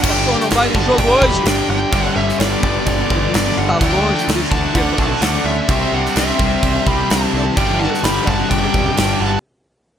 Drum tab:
CC |x---x---x---x---|x---x---x---x---|x---x---x---x---|x---x---x---x---|
SD |---oo-------o---|---oo-------o---|---oo-------o---|---oo-------o---|
BD |o-----o-o-o-----|o-----o-o-o-----|o-----o-o-o-----|o-----o-o-o-----|

CC |x---x---x---x---|
SD |---oo-------o---|
BD |o-----o-o-o-----|